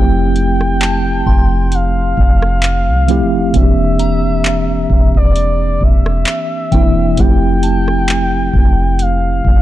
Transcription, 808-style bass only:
0.00 1.23 F1 loud
1.26 2.14 F1 loud
2.17 2.89 F1 loud
2.88 3.22 C2 loud
3.21 3.52 F1 loud
3.54 4.86 E1 loud
4.90 5.14 E1 loud
5.15 5.79 E1 loud
5.81 6.25 E1 loud
6.72 7.16 E1 medium
7.18 8.50 F1 loud
8.54 9.41 F1 loud
9.45 9.62 F1 loud

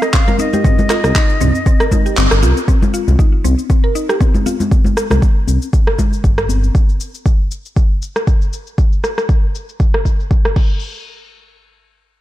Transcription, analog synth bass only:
1.04 1.12 C2 loud
1.41 1.51 C2 medium
2.17 2.28 G1 loud
2.31 2.44 G1 loud
2.43 2.53 C2 loud
3.08 3.16 C2 loud
3.44 3.55 C2 medium
5.11 5.19 C2 medium
5.48 5.58 C2 medium
6.24 6.70 G1 medium

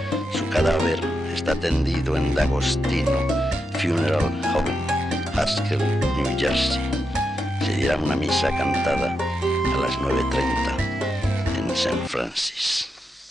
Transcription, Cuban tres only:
0.00 0.11 C#5 loud
0.12 0.34 C5 medium
0.35 0.57 E4 medium
0.57 0.79 G4 medium
0.80 1.02 A#4 loud
1.02 2.35 G#4 medium
2.84 3.06 C5 medium
3.06 3.29 C#5 medium
3.29 3.51 E5 medium
3.52 3.74 F5 loud
3.75 3.97 E5 medium
3.97 4.20 F5 loud
4.20 4.42 G5 medium
4.43 4.65 G#5 loud
4.66 4.88 G5 medium
4.89 5.11 G#5 loud
5.11 5.26 G5 loud
5.26 5.41 F5 medium
5.42 5.56 E5 medium
5.57 5.79 F5 medium
5.80 6.01 G#4 medium
6.02 6.24 C5 medium
6.25 6.47 F5 loud
6.48 6.70 E5 medium
6.70 6.92 F5 loud
6.93 7.15 G5 loud
7.15 7.37 G#5 loud
7.38 8.14 G5 medium
8.29 8.73 C4 medium
8.74 9.18 F4 medium
9.19 9.42 C4 medium
9.42 9.86 G4 medium
9.87 10.32 E4 medium
10.33 10.77 C4 loud
10.78 11.01 E4 medium
11.01 11.23 C4 medium
11.23 11.68 E4 medium
11.69 11.91 C5 medium
11.92 12.07 C4 medium

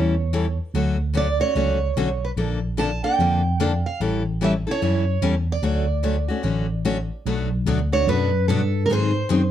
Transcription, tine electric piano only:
0.00 0.58 E2 medium
0.74 1.39 D2 medium
1.55 1.90 C#2 medium
1.96 2.31 B1 medium
2.37 3.02 A#1 medium
3.19 3.84 F2 medium
4.00 4.66 A1 medium
4.82 5.17 F#2 medium
5.22 5.57 E2 medium
5.62 6.28 D2 medium
6.44 7.09 A1 medium
7.26 7.65 B1 medium
7.66 8.06 D2 medium
8.07 8.47 F#2 medium
8.48 8.88 G2 medium
8.89 9.13 G#2 medium
9.15 9.22 G#2 soft
9.30 9.51 F#2 medium

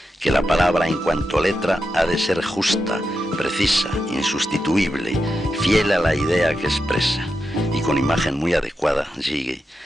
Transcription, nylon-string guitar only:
0.28 0.59 G3 medium
0.28 0.59 A3 medium
0.28 0.60 E4 medium
0.28 0.59 G4 medium
0.28 0.57 B4 medium
0.58 1.51 E4 soft
0.58 1.52 G4 soft
0.58 1.52 B4 soft
1.50 2.11 A3 medium
1.50 2.13 E4 medium
1.50 2.13 G4 medium
1.50 2.14 B4 medium
2.12 2.71 A3 soft
2.12 2.72 E4 medium
2.12 2.72 G4 medium
2.12 2.73 B4 medium
2.71 3.02 G3 medium
2.71 3.02 A3 medium
2.71 3.02 E4 medium
2.71 3.02 G4 medium
2.71 3.02 B4 medium
3.03 3.94 E4 soft
3.03 3.95 G4 soft
3.03 3.96 B4 medium
3.94 4.52 A3 medium
3.94 4.53 E4 medium
3.94 4.55 G4 medium
3.94 4.55 B4 medium
4.53 5.14 A3 medium
4.53 5.15 E4 medium
4.53 5.16 G4 medium
4.53 5.16 B4 medium
5.14 5.44 A2 medium
5.14 5.45 D3 medium
5.14 5.45 G3 medium
5.14 5.45 D4 medium
5.14 5.44 E4 medium
5.14 5.42 B4 medium
5.44 6.33 G3 soft
5.44 6.34 D4 soft
5.44 6.35 E4 soft
5.44 6.36 B4 soft
6.34 6.94 G3 medium
6.34 6.95 D4 medium
6.34 6.96 E4 medium
6.34 6.97 B4 medium
6.94 7.55 G3 medium
6.94 7.56 D4 medium
6.94 7.56 E4 medium
6.94 7.56 B4 medium
7.55 7.86 A2 medium
7.55 7.87 D3 medium
7.55 7.86 G3 medium
7.55 7.86 D4 medium
7.55 7.85 E4 medium
7.55 7.84 B4 medium
7.85 8.28 G3 soft
7.85 8.28 D4 soft
7.85 8.28 E4 soft
7.85 8.28 B4 medium

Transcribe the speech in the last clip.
que la palabra en cuanto letra ha de ser justa, precisa, insustituible, fiel a la idea que expresa, y con imagen muy adecuada sigue